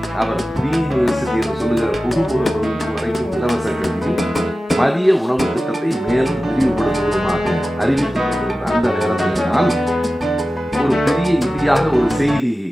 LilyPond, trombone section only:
\new Staff \with { instrumentName = "Trombone section" } { \time 4/4 \key d \lydian \tempo 4 = 174 e8 e4 b4 cis'8 cis'8 b8 | a4 gis4 fis8 a4 r8 | \tuplet 3/2 { a8. r16 a8~ a8 fis8 a8~ } a4. gis8~ | gis2. gis8 fis8~ |
fis8 r8 d4 cis8 cis8 fis8 gis8~ | gis2~ gis8 r8 a8 b8~ | b8 r8 dis'8 fis'4 fis'8 cis'8 b8~ | b4. r4. b8 a8~ |
a8 r8 fis4 e8 e8 b8 a8 | }